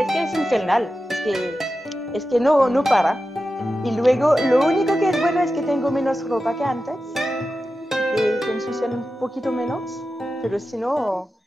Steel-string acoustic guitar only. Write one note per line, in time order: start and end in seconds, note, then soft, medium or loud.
0.00 0.52 E2 medium
0.00 2.59 G3 medium
0.00 1.08 D4 medium
0.33 1.31 F#4 medium
0.58 1.29 E2 medium
1.10 1.31 D4 medium
1.33 2.04 E2 medium
1.85 4.34 D4 medium
2.08 2.80 E2 medium
2.59 4.37 G3 medium
2.85 3.56 E2 medium
3.36 4.39 G4 medium
3.59 4.11 A2 medium
4.11 4.36 B2 medium
4.36 5.08 C3 medium
4.36 7.37 E3 medium
4.36 5.62 B3 medium
4.36 4.86 C4 medium
4.36 6.39 E4 medium
4.87 7.14 C4 medium
5.10 5.82 C3 medium
5.62 7.43 B3 medium
5.88 6.59 C3 medium
6.40 9.42 E4 medium
6.65 7.36 C3 medium
7.15 7.37 C4 medium
7.40 8.11 C3 medium
7.92 10.19 C4 medium
8.16 8.87 C3 medium
8.67 10.96 B3 medium
8.91 9.62 C3 medium
9.43 10.44 E4 medium
9.68 10.38 C3 medium
10.20 10.41 C4 medium
10.44 11.08 B2 medium
10.96 11.08 B3 medium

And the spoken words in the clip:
es que es infernal, es que es que no no para. Y luego lo único que es bueno es que tengo menos ropa que antes, porque se ensucian un poquito menos, pero si no